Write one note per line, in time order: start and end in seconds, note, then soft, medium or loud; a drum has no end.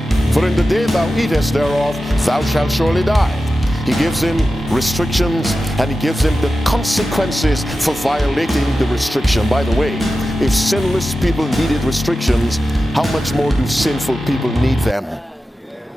0.00 0.10 A2 medium
0.00 0.13 D3 medium
0.10 0.60 D1 loud
0.10 1.62 D2 medium
0.10 1.62 A2 loud
0.10 1.65 D3 medium
0.10 kick loud
0.10 open hi-hat medium
0.58 kick medium
0.87 1.19 F1 medium
0.87 snare loud
0.87 open hi-hat medium
1.34 1.53 A1 medium
1.34 kick medium
1.62 2.14 A#1 medium
1.62 3.14 D2 medium
1.62 3.15 A2 medium
1.62 3.18 D3 medium
1.62 open hi-hat medium
2.11 kick medium
2.26 snare soft
2.40 2.90 C2 medium
2.40 snare medium
2.87 mid tom medium
3.01 floor tom medium
3.15 3.65 D1 loud
3.15 4.66 D2 medium
3.15 4.67 A2 medium
3.15 4.70 D3 medium
3.15 kick loud
3.15 open hi-hat medium
3.63 kick medium
3.91 4.43 F1 medium
3.91 snare loud
3.91 open hi-hat medium
4.39 kick medium
4.67 5.18 F1 medium
4.67 6.19 D2 medium
4.67 6.19 A2 medium
4.67 6.23 D3 medium
4.67 open hi-hat medium
5.15 kick medium
5.44 5.94 G1 medium
5.44 snare loud
5.44 open hi-hat medium
6.07 snare soft
6.20 6.70 D1 medium
6.20 7.71 D2 medium
6.20 7.71 A2 medium
6.20 7.74 D3 loud
6.20 kick loud
6.20 open hi-hat medium
6.68 kick medium
6.96 7.27 F1 loud
6.96 snare loud
6.96 open hi-hat medium
7.44 7.62 A1 medium
7.44 kick medium
7.71 8.22 A#1 medium
7.71 9.23 D2 medium
7.71 9.23 A2 medium
7.71 9.26 D3 medium
7.71 open hi-hat medium
8.20 kick medium
8.48 8.98 C2 medium
8.48 snare loud
8.48 open hi-hat medium
9.23 9.74 D1 medium
9.23 10.75 D2 medium
9.23 10.75 A2 medium
9.23 10.78 D3 medium
9.23 kick loud
9.23 open hi-hat medium
9.72 kick medium
10.00 10.49 F1 medium
10.00 snare loud
10.00 open hi-hat medium
10.48 kick medium
10.75 11.26 F1 medium
10.75 12.26 D2 medium
10.75 12.27 A2 medium
10.75 12.29 D3 medium
10.75 open hi-hat medium
11.23 kick medium
11.39 snare soft
11.52 12.02 G1 medium
11.52 snare loud
11.52 open hi-hat medium
12.26 12.77 D1 medium
12.26 13.77 D2 medium
12.26 13.78 A2 medium
12.26 13.79 D3 medium
12.26 kick loud
12.26 open hi-hat medium
12.75 kick medium
13.03 13.35 F1 medium
13.03 snare loud
13.03 open hi-hat medium
13.50 13.69 A1 medium
13.50 kick medium
13.78 14.28 A#1 medium
13.78 14.91 D2 medium
13.78 14.91 A2 medium
13.78 14.91 D3 medium
13.78 snare medium
14.27 high tom medium
14.55 14.91 C2 medium
14.55 mid tom medium
14.79 mid tom medium